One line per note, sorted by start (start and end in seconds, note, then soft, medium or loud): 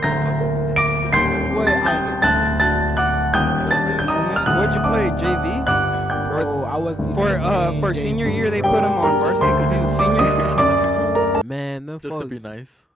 0.03 0.39 D1 medium
0.03 0.39 D2 medium
0.03 0.73 A#5 medium
0.03 0.73 G6 medium
0.03 0.76 A#6 loud
0.40 1.09 A#3 soft
0.40 1.10 A#4 soft
0.76 1.11 D6 medium
0.76 1.11 A#6 medium
0.76 1.13 D7 loud
1.13 1.48 D#1 medium
1.13 1.48 D#2 medium
1.13 1.64 C6 medium
1.13 1.64 G6 medium
1.13 1.68 C7 loud
1.50 2.20 C4 medium
1.50 2.20 G4 medium
1.67 1.86 A5 medium
1.67 1.86 A6 loud
1.86 2.21 G5 medium
1.86 2.21 D#6 medium
1.86 2.23 G6 medium
2.22 2.59 D1 medium
2.22 2.59 D2 medium
2.22 2.57 A5 medium
2.22 2.58 F#6 medium
2.22 2.58 A6 loud
2.60 3.31 D4 medium
2.60 3.31 F#4 medium
2.60 2.95 A5 medium
2.60 2.95 F#6 medium
2.60 2.97 A6 loud
2.97 3.32 F#5 medium
2.97 3.32 D6 medium
2.97 3.34 F#6 loud
3.34 3.70 D#1 medium
3.34 3.71 D#2 medium
3.34 3.69 G5 medium
3.34 3.69 D#6 medium
3.34 3.71 G6 loud
3.71 4.42 D4 medium
3.71 4.42 G4 medium
3.71 3.98 A5 medium
3.71 3.99 A6 loud
3.99 4.09 G6 medium
4.08 4.35 D#5 medium
4.08 4.35 A#5 medium
4.08 4.37 D#6 loud
4.36 4.46 F6 medium
4.46 4.83 D1 medium
4.46 4.83 D2 medium
4.46 4.75 F#5 medium
4.46 4.75 D#6 medium
4.46 4.77 F#6 loud
4.77 4.84 D#6 medium
4.84 5.63 C4 soft
4.84 5.63 D#4 soft
4.84 5.22 D5 medium
4.84 5.22 A5 medium
4.84 5.25 D6 medium
5.24 5.64 F#5 medium
5.24 5.64 D#6 medium
5.24 5.65 F#6 medium
5.67 6.09 G1 medium
5.67 6.09 G2 medium
5.67 6.08 F#5 medium
5.67 6.08 D6 medium
5.67 6.10 F#6 loud
6.10 6.95 A#3 soft
6.10 6.95 D4 soft
6.10 8.01 G5 soft
6.10 8.01 D6 medium
6.10 8.05 G6 medium
6.99 7.40 D1 medium
6.99 7.40 D2 medium
7.41 8.21 A#3 soft
7.41 8.22 D4 soft
8.26 8.64 G2 medium
8.64 9.00 G3 medium
8.64 9.00 A#3 soft
8.64 9.00 D4 medium
8.64 9.01 G4 medium
8.64 9.03 G5 medium
9.03 9.38 G3 medium
9.03 9.38 A#3 medium
9.03 9.39 D4 medium
9.03 9.39 A#4 medium
9.03 9.42 A#5 loud
9.41 9.79 D2 medium
9.41 9.96 C5 medium
9.41 9.99 C6 loud
9.81 10.16 G3 medium
9.81 10.16 A#3 medium
9.81 10.16 D4 medium
9.99 10.18 D5 medium
9.99 10.19 D6 loud
10.19 10.54 G3 medium
10.19 10.54 A#3 medium
10.19 10.55 D4 medium
10.19 10.56 D#5 medium
10.19 10.58 D#6 loud
10.58 10.95 F#2 medium
10.58 11.12 D5 medium
10.58 11.15 D6 loud
10.97 11.31 A3 soft
10.97 11.31 D4 medium
11.15 11.34 A#4 medium
11.15 11.34 A#5 loud
11.35 11.41 A3 medium
11.35 11.41 D4 medium
11.35 11.41 A4 medium
11.35 11.41 A5 medium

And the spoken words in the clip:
coaches knew that. Yeah. yeah, yeah. What? I ain't get no minutes. I promise you. No minutes. No minutes. What'd you play? no JV. minutes. Bro, I wasn't even For uh playing for senior JV, year, they put him on varsity because he's a senior. Man, them Just folks, to be nice.